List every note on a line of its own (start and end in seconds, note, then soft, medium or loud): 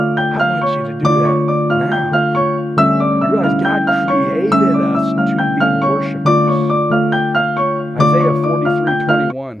0.00 1.03 D3 loud
0.00 1.04 A3 medium
0.00 1.06 F4 loud
0.00 0.16 F5 medium
0.00 0.16 F6 medium
0.17 0.37 G5 medium
0.17 0.37 G6 medium
0.40 0.59 F5 medium
0.40 0.59 F6 medium
0.62 0.81 C#5 medium
0.62 0.81 C#6 medium
1.03 1.53 D3 loud
1.03 1.54 A3 loud
1.03 1.54 F4 loud
1.03 1.25 D5 medium
1.03 1.24 D6 loud
1.25 1.46 C#5 medium
1.25 1.45 C#6 medium
1.48 1.68 D5 medium
1.48 1.68 D6 medium
1.68 2.02 D3 medium
1.68 2.03 A3 medium
1.68 2.04 F4 medium
1.68 1.90 F5 medium
1.68 1.90 F6 medium
1.92 2.12 G5 medium
1.92 2.11 G6 medium
2.11 2.62 D3 medium
2.11 2.62 A3 medium
2.11 2.63 F4 medium
2.11 2.33 F5 medium
2.11 2.33 F6 medium
2.35 2.55 C#5 medium
2.35 2.54 C#6 medium
2.77 3.02 D3 loud
2.77 3.03 G3 loud
2.77 3.03 A3 medium
2.77 3.04 C#4 loud
2.77 2.98 E5 medium
2.77 2.98 E6 loud
3.00 3.20 D5 medium
3.00 3.20 D6 medium
3.10 3.35 D3 medium
3.10 3.36 G3 medium
3.10 3.36 A3 medium
3.10 3.36 C#4 medium
3.21 3.42 E5 medium
3.21 3.41 E6 medium
3.42 4.08 D3 medium
3.42 4.09 G3 medium
3.42 4.09 A3 medium
3.42 4.10 E4 medium
3.42 3.64 F5 medium
3.42 3.63 F6 medium
3.65 3.85 G5 medium
3.65 3.85 G6 medium
3.87 4.07 F5 medium
3.87 4.07 F6 medium
4.08 4.29 C#5 medium
4.08 4.28 C#6 medium
4.50 5.01 D3 medium
4.50 5.01 G3 medium
4.50 5.02 A3 medium
4.50 5.02 C#4 loud
4.50 4.72 E5 medium
4.50 4.72 E6 loud
4.74 4.94 D5 medium
4.74 4.94 D6 medium
4.95 5.15 E5 medium
4.95 5.15 E6 medium
5.16 5.50 D3 medium
5.16 5.50 G3 medium
5.16 5.51 A3 medium
5.16 5.51 C#4 medium
5.16 5.38 F5 medium
5.16 5.37 F6 medium
5.38 5.59 G5 medium
5.38 5.58 G6 medium
5.59 6.09 D3 medium
5.59 6.10 G3 medium
5.59 6.10 A3 medium
5.59 6.11 C#4 medium
5.59 5.81 F5 medium
5.59 5.80 F6 medium
5.82 6.02 C#5 medium
5.82 6.02 C#6 medium
6.25 6.50 D3 loud
6.25 6.51 A3 medium
6.25 6.51 F4 loud
6.25 6.46 D5 medium
6.25 6.46 D6 loud
6.47 6.68 C#5 medium
6.47 6.67 C#6 medium
6.58 6.83 D3 medium
6.58 6.84 A3 medium
6.58 6.84 F4 medium
6.70 6.90 D5 medium
6.70 6.89 D6 medium
6.90 7.56 D3 medium
6.90 7.57 A3 medium
6.90 7.57 F4 medium
6.90 7.12 F5 medium
6.90 7.11 F6 medium
7.12 7.33 G5 medium
7.12 7.32 G6 medium
7.35 7.55 F5 medium
7.35 7.54 F6 medium
7.57 7.77 C#5 medium
7.57 7.76 C#6 medium
7.98 8.49 D3 loud
7.98 8.49 A3 loud
7.98 8.50 F4 loud
7.98 8.20 D5 medium
7.98 8.20 D6 loud
8.21 8.41 C#5 medium
8.21 8.41 C#6 medium
8.43 8.64 D5 medium
8.43 8.63 D6 medium
8.63 8.98 D3 medium
8.63 8.98 A3 medium
8.63 8.99 F4 medium
8.63 8.85 F5 medium
8.63 8.85 F6 medium
8.87 9.07 G5 medium
8.87 9.07 G6 medium
9.07 9.33 D3 medium
9.07 9.33 A3 medium
9.07 9.33 F4 medium
9.07 9.29 F5 medium
9.07 9.28 F6 medium